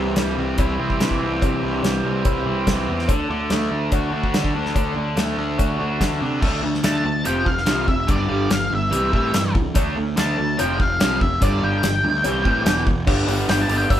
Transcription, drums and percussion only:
0.16 snare, closed hi-hat, cowbell
0.58 kick, closed hi-hat, cowbell
0.90 kick
1.01 snare, closed hi-hat, cowbell
1.11 kick
1.42 kick, closed hi-hat, cowbell
1.83 snare, closed hi-hat, cowbell
2.25 kick, closed hi-hat, cowbell
2.66 kick, snare, closed hi-hat, cowbell
2.99 snare
3.08 kick, closed hi-hat, cowbell
3.50 snare, closed hi-hat, cowbell
3.92 kick, closed hi-hat, cowbell
4.24 kick
4.34 snare, closed hi-hat, cowbell
4.44 kick
4.66 snare
4.76 kick, closed hi-hat, cowbell
5.17 snare, closed hi-hat, cowbell
5.59 kick, closed hi-hat, cowbell
6.01 kick, snare, closed hi-hat, cowbell
6.42 kick, crash
6.74 snare
6.84 snare, closed hi-hat
7.25 closed hi-hat
7.46 kick
7.58 snare
7.66 snare, closed hi-hat
7.88 kick
8.08 kick, closed hi-hat
8.51 snare, closed hi-hat
8.93 closed hi-hat
9.13 kick
9.34 snare, closed hi-hat
9.55 kick
9.75 kick, closed hi-hat, cowbell
10.17 snare, closed hi-hat, cowbell
10.59 closed hi-hat, cowbell
10.80 kick
11.01 snare, closed hi-hat, cowbell
11.21 kick
11.42 kick, closed hi-hat, cowbell
11.83 snare, closed hi-hat, cowbell
12.24 closed hi-hat, cowbell
12.45 kick
12.66 snare, closed hi-hat, cowbell
12.87 kick
13.07 kick, crash, cowbell
13.28 open hi-hat, cowbell
13.49 snare, open hi-hat, cowbell
13.70 open hi-hat
13.90 kick, open hi-hat, cowbell

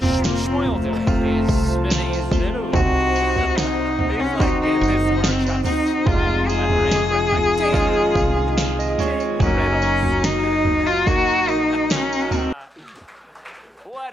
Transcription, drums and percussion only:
0.04 floor tom
0.24 snare, tambourine
0.66 floor tom
1.07 kick, floor tom, tambourine
1.49 kick, tambourine
1.90 snare, tambourine
2.13 tambourine
2.32 kick, floor tom, tambourine
2.73 kick, floor tom, tambourine
3.16 tambourine
3.36 floor tom, tambourine
3.58 snare, tambourine
3.99 floor tom
4.40 kick, floor tom, tambourine
4.83 tambourine
5.24 snare, tambourine
5.46 tambourine
5.65 floor tom, tambourine
5.87 tambourine
6.06 kick, floor tom, tambourine
6.49 tambourine
6.70 floor tom
6.91 snare, tambourine
7.33 floor tom
7.54 tambourine
7.74 kick, floor tom, tambourine
8.15 kick, tambourine
8.58 snare, tambourine
8.80 tambourine
8.99 floor tom, tambourine
9.20 tambourine
9.40 kick, floor tom, tambourine
9.82 tambourine
10.03 floor tom
10.24 snare, tambourine
10.65 floor tom
10.86 tambourine
11.06 kick, floor tom, tambourine
11.49 tambourine
11.90 snare, tambourine
12.13 tambourine
12.31 floor tom, tambourine

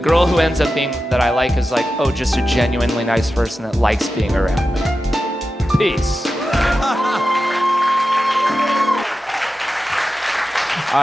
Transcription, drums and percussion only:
0.09 kick, closed hi-hat, crash
0.28 snare
0.37 kick, closed hi-hat
0.56 closed hi-hat
0.65 snare, closed hi-hat
0.93 closed hi-hat
1.12 kick, closed hi-hat
1.21 closed hi-hat
1.49 kick, closed hi-hat
1.68 closed hi-hat
1.77 snare, closed hi-hat
2.05 kick, closed hi-hat
2.24 closed hi-hat
2.33 closed hi-hat
2.52 snare
2.61 kick, closed hi-hat
2.81 closed hi-hat
2.89 snare, closed hi-hat
3.17 kick, closed hi-hat
3.36 closed hi-hat
3.45 closed hi-hat
3.73 kick, closed hi-hat
3.92 closed hi-hat
4.01 snare, closed hi-hat
4.20 kick
4.29 kick, closed hi-hat
4.48 closed hi-hat
4.57 kick, closed hi-hat, tambourine
4.76 snare
4.85 kick, closed hi-hat, tambourine
5.04 closed hi-hat
5.13 snare, closed hi-hat, tambourine
5.41 closed hi-hat
5.60 kick, closed hi-hat
5.69 closed hi-hat, tambourine
5.97 kick, closed hi-hat, tambourine
6.16 closed hi-hat
6.25 snare, closed hi-hat, tambourine
6.53 kick, closed hi-hat, tambourine
6.72 closed hi-hat

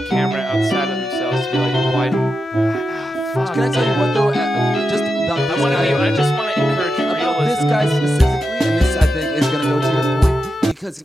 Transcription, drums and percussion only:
8.20 kick, closed hi-hat, shaker
8.41 snare, closed hi-hat
8.61 snare, closed hi-hat
8.81 kick, closed hi-hat
9.01 kick, closed hi-hat, shaker
9.21 closed hi-hat
9.41 snare, closed hi-hat
9.62 closed hi-hat, shaker
9.82 closed hi-hat
10.02 closed hi-hat
10.22 kick, closed hi-hat, shaker
10.43 closed hi-hat
10.63 snare, closed hi-hat

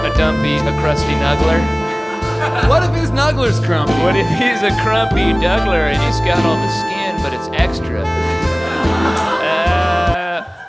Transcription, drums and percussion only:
0.15 kick, closed hi-hat
0.98 snare, closed hi-hat
1.39 snare, closed hi-hat
2.22 closed hi-hat
2.63 kick, closed hi-hat
3.46 closed hi-hat
3.87 snare, closed hi-hat
4.69 closed hi-hat
5.11 kick, closed hi-hat
5.94 closed hi-hat
6.35 snare, closed hi-hat
7.18 closed hi-hat
7.59 kick, closed hi-hat
8.42 closed hi-hat
8.83 snare, closed hi-hat
9.66 snare, closed hi-hat
10.07 kick, closed hi-hat

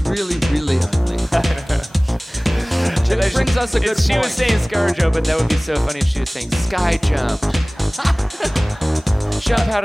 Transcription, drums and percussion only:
0.05 closed hi-hat, cabasa
0.17 open hi-hat
0.30 snare, closed hi-hat, cabasa
0.42 kick, snare, closed hi-hat, cabasa
0.56 closed hi-hat, cabasa
0.67 open hi-hat
0.81 closed hi-hat, cabasa
0.93 kick, closed hi-hat, cabasa
1.07 closed hi-hat, cabasa
1.18 open hi-hat
1.32 snare, closed hi-hat, cabasa
1.44 kick, snare, closed hi-hat, cabasa
1.58 closed hi-hat, cabasa
1.69 open hi-hat
1.83 closed hi-hat, cabasa
1.95 kick, closed hi-hat, cabasa
2.08 closed hi-hat, cabasa
2.20 open hi-hat
2.34 closed hi-hat, cabasa
2.46 kick, snare, closed hi-hat, cabasa
2.60 closed hi-hat, cabasa
2.71 open hi-hat
2.85 closed hi-hat, cabasa
2.96 kick, closed hi-hat, cabasa
3.10 closed hi-hat, cabasa
3.22 open hi-hat
3.36 closed hi-hat, cabasa
3.47 kick, snare, closed hi-hat, cabasa
3.61 closed hi-hat, cabasa
3.72 open hi-hat
3.86 closed hi-hat, cabasa
3.98 kick, closed hi-hat, cabasa
4.12 closed hi-hat, cabasa
4.23 open hi-hat
4.37 snare, closed hi-hat, cabasa
4.49 kick, snare, closed hi-hat, cabasa
4.63 closed hi-hat, cabasa
4.74 open hi-hat
4.88 closed hi-hat, cabasa
5.00 kick, closed hi-hat, cabasa
5.13 closed hi-hat, cabasa
5.25 open hi-hat
5.38 snare, closed hi-hat, cabasa
5.50 kick, snare, closed hi-hat, cabasa
5.64 closed hi-hat, cabasa
5.75 open hi-hat
5.89 closed hi-hat, cabasa
6.01 kick, closed hi-hat, cabasa
6.15 closed hi-hat, cabasa
6.26 open hi-hat
6.40 closed hi-hat, cabasa
6.52 kick, snare, closed hi-hat, cabasa
6.66 closed hi-hat, cabasa
6.78 open hi-hat
6.92 closed hi-hat, cabasa
7.03 kick, closed hi-hat, cabasa
7.17 closed hi-hat, cabasa
7.29 open hi-hat
7.42 closed hi-hat, cabasa
7.54 kick, snare, closed hi-hat, cabasa
7.68 closed hi-hat, cabasa
7.79 open hi-hat
7.93 closed hi-hat, cabasa
8.05 kick, closed hi-hat, cabasa
8.19 closed hi-hat, cabasa
8.30 open hi-hat
8.44 snare, closed hi-hat, cabasa
8.56 kick, snare, closed hi-hat, cabasa
8.70 closed hi-hat, cabasa
8.81 open hi-hat
8.95 closed hi-hat, cabasa
9.07 kick, closed hi-hat, cabasa
9.20 closed hi-hat, cabasa
9.32 open hi-hat
9.46 snare, closed hi-hat, cabasa
9.57 kick, snare, closed hi-hat, cabasa
9.71 closed hi-hat, cabasa

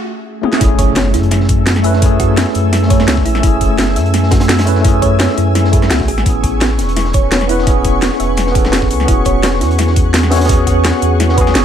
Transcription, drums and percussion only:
0.43 high tom
0.53 snare
0.61 kick, closed hi-hat
0.79 kick, closed hi-hat
0.95 snare, closed hi-hat
1.05 snare
1.14 snare, closed hi-hat
1.23 closed hi-hat
1.31 snare, closed hi-hat
1.41 snare
1.49 kick, closed hi-hat
1.66 snare, closed hi-hat
1.76 snare
1.84 closed hi-hat, open hi-hat
1.93 snare
2.02 kick, closed hi-hat
2.20 kick, closed hi-hat
2.37 snare, closed hi-hat
2.47 snare
2.55 closed hi-hat
2.73 snare, closed hi-hat
2.83 snare
2.90 kick, closed hi-hat
3.00 snare
3.08 snare, closed hi-hat
3.17 kick, snare
3.25 closed hi-hat, open hi-hat
3.35 snare
3.43 kick, closed hi-hat
3.61 kick, closed hi-hat
3.79 snare, closed hi-hat
3.87 snare
3.96 snare, closed hi-hat
4.06 closed hi-hat
4.14 snare, closed hi-hat
4.23 snare
4.31 kick, snare, closed hi-hat
4.40 snare, closed hi-hat
4.48 snare, closed hi-hat
4.59 snare, closed hi-hat
4.66 closed hi-hat, open hi-hat
4.75 snare
4.85 kick, closed hi-hat
5.02 kick, closed hi-hat
5.19 snare, closed hi-hat
5.29 snare
5.37 closed hi-hat
5.55 snare, closed hi-hat
5.65 snare
5.73 kick, closed hi-hat
5.82 snare
5.90 snare, closed hi-hat
6.00 kick, snare
6.08 closed hi-hat, open hi-hat
6.18 snare
6.26 kick, closed hi-hat
6.44 kick, closed hi-hat
6.61 snare, closed hi-hat
6.70 snare
6.78 snare, closed hi-hat
6.89 closed hi-hat
6.96 snare, closed hi-hat
7.05 snare
7.13 kick, closed hi-hat
7.31 snare, closed hi-hat
7.41 snare
7.49 closed hi-hat, open hi-hat
7.59 snare
7.67 kick, closed hi-hat
7.85 kick, closed hi-hat
8.02 snare, closed hi-hat
8.12 snare
8.20 closed hi-hat
8.37 snare, closed hi-hat
8.47 snare
8.55 kick, closed hi-hat
8.65 snare
8.72 snare, closed hi-hat
8.82 kick, snare
8.90 closed hi-hat, open hi-hat
9.00 snare
9.08 kick, closed hi-hat
9.25 kick, closed hi-hat
9.43 snare, closed hi-hat
9.53 snare
9.61 snare, closed hi-hat
9.71 closed hi-hat
9.78 snare, closed hi-hat
9.87 snare
9.96 kick, closed hi-hat
10.14 snare, closed hi-hat
10.23 snare
10.31 snare, closed hi-hat, open hi-hat
10.36 snare, closed hi-hat
10.40 snare, closed hi-hat
10.45 snare, closed hi-hat
10.49 kick, closed hi-hat
10.67 kick, closed hi-hat
10.84 snare, closed hi-hat
10.93 snare
11.02 closed hi-hat
11.20 snare, closed hi-hat
11.29 snare
11.38 kick, closed hi-hat
11.47 snare
11.55 snare, closed hi-hat

